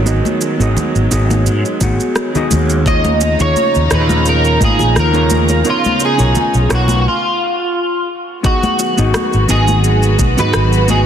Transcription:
Already playing: fretless electric bass G#1, string section D#3 F#3 G#3 B3
0.05 hollow-body jazz guitar B3 D#4 F#4 G#4 D#5, shaker
0.25 high conga, shaker
0.41 high bongo, shaker
0.59 fretless electric bass G#1, hollow-body jazz guitar B3 D#4 F#4 G#4 D#5, shaker
0.77 high conga, low conga, shaker
0.95 fretless electric bass G#1, shaker
1.11 fretless electric bass G#1, hollow-body jazz guitar B3 D#4 F#4 G#4 D#5, shaker
1.30 high conga, shaker
1.46 fretless electric bass G#2, shaker
1.65 high bongo, shaker
1.80 fretless electric bass G#1, hollow-body jazz guitar B3 D#4 F#4 G#4 F#5, kick, high conga, shaker
2.00 shaker
2.16 cross-stick, shaker
2.35 hollow-body jazz guitar B3 D#4 F#4 G#4 D#5, low conga, shaker
2.51 fretless electric bass D#2, high conga, shaker
2.70 shaker
2.86 string section C#3 F3 D#4 A#5, hollow-body jazz guitar A#3 D#4 F4 G#4 C#5, clean electric guitar D#5, kick, shaker
3.04 high conga, shaker
3.21 high bongo, shaker
3.39 fretless electric bass D#2, hollow-body jazz guitar A#3 D#4 F4 G#4 C#5, clean electric guitar C#5, shaker
3.56 high conga, shaker
3.75 fretless electric bass D#2, shaker
3.91 fretless electric bass D#2, hollow-body jazz guitar A#2 D#4 F4 G#4 C#5, clean electric guitar B4, cross-stick, shaker
4.09 high conga, shaker
4.26 clean electric guitar A#4, shaker
4.45 shaker
4.60 fretless electric bass G#2, hollow-body jazz guitar A#3 D#4 F4 G#4 F5, kick, high conga, shaker
4.64 clean electric guitar G#4
4.79 fretless electric bass A#1, high bongo, low conga, shaker
4.96 fretless electric bass D#2, clean electric guitar A#4, cross-stick, shaker
5.13 hollow-body jazz guitar A#3 D#4 F4 G#4 C#5, shaker
5.30 high conga, shaker
5.49 high bongo, shaker
5.64 string section C#3 B3 D#4, hollow-body jazz guitar B3 D#4 F4 A#4 C#5, shaker
5.70 clean electric guitar F4
5.84 high conga, shaker
6.00 high bongo, shaker
6.05 clean electric guitar G#4
6.17 fretless electric bass B1, hollow-body jazz guitar B3 D#4 F4 A#4 C#5, shaker
6.35 high conga, low conga, shaker
6.54 fretless electric bass B1, shaker
6.69 fretless electric bass B1, hollow-body jazz guitar B3 D#4 F4 A#4 C#5, cross-stick, shaker
6.75 clean electric guitar F#4
6.88 high conga, shaker
7.01 clean electric guitar F#4
7.08 clean electric guitar F4
8.43 string section D#3 F#3 G#3 B3 F#4, hollow-body jazz guitar B3 D#4 F#4 G#4 D#5, clean electric guitar F#4, kick, shaker
8.63 high conga, shaker
8.79 high bongo, shaker
8.97 fretless electric bass G#1, hollow-body jazz guitar B3 D#4 F#4 G#4 D#5, shaker
9.14 cross-stick, high conga, shaker
9.33 fretless electric bass G#1, shaker
9.48 fretless electric bass G#1, hollow-body jazz guitar B3 D#4 F#4 G#4 D#5, clean electric guitar G#4, shaker
9.68 high conga, shaker
9.84 shaker
10.03 shaker
10.19 fretless electric bass B1, kick, high conga, shaker
10.37 fretless electric bass G#2, hollow-body jazz guitar B3 D#4 F#4 G#4 D#5, clean electric guitar B4, high bongo, low conga, shaker
10.54 fretless electric bass G#1, cross-stick, shaker
10.73 shaker
10.88 hollow-body jazz guitar B3 D#4 F#4 G#4 D#5, clean electric guitar G#4, high conga, shaker

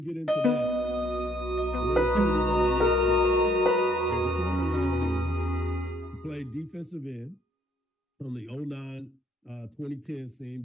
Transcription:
0.28 sub bass B1, felt piano D#5, synth texture D#6
0.40 ambient pad F#4
0.44 synth pluck B3
1.36 ambient pad A#5
1.83 ambient pad D#5
1.96 felt piano B4
2.16 synth pluck G#3
2.80 felt piano A#4
3.66 felt piano B4
3.71 sub bass E2, ambient pad C#4
4.11 synth pluck G#4
4.74 synth pluck F#4, ambient pad G#4
5.01 synth pluck D#4
5.85 synth pluck C#4
6.02 synth pluck E4

